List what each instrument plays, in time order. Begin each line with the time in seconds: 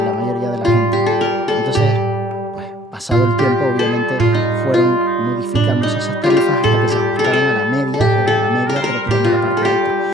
Already playing: duduk G3, qanun G4 A4
0.13 darbuka tek
0.65 qanun F4, darbuka dum
0.93 qanun G4, darbuka ka
1.06 qanun A4
1.21 qanun A#4
1.48 qanun A4, darbuka tek
1.75 qanun G4, darbuka dum
2.04 darbuka ka
2.31 darbuka tek
2.58 darbuka tek
2.85 darbuka ka
3.11 duduk G3, qanun F4, oboe F4, darbuka dum
3.39 oboe G4, qanun G4
3.44 oboe F4
3.51 oboe G4
3.78 oboe G#4, qanun A4
3.93 oboe A4, darbuka tek
4.19 oboe F4, qanun F4, darbuka dum
4.33 oboe D#4, qanun D#4
4.73 oboe F4, qanun F4, darbuka tek
5.01 darbuka tek
5.07 oboe D#4
5.54 oboe D4, qanun D4, darbuka dum
5.81 oboe D#4, qanun D#4
6.23 oboe F4, qanun F4 G4
6.30 oboe F4, qanun F4
6.36 oboe G4, qanun G4, darbuka tek
6.64 qanun A4, oboe A4, darbuka dum
6.90 oboe G4, qanun G4
7.17 oboe A4, qanun A4, darbuka tek
7.24 qanun A#4
7.31 oboe A4, qanun A4
7.46 darbuka tek
7.94 qanun A4
8.00 duduk G3, oboe G4, qanun G4, darbuka dum
8.26 oboe A4, qanun A4
8.67 oboe A#4, qanun A#4
8.76 qanun C5
8.81 oboe A#4, qanun A#4, darbuka tek
9.07 oboe G4, qanun G4, darbuka dum
9.22 oboe F4, qanun F4
9.57 qanun A4
9.62 oboe G4, qanun G4, darbuka tek
9.90 darbuka tek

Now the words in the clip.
la mayoría de la gente. Entonces, pues pasado el tiempo, obviamente fueron modificándose esas tarifas hasta que se ajustaron a la media o a la media, pero tirando la parte alta.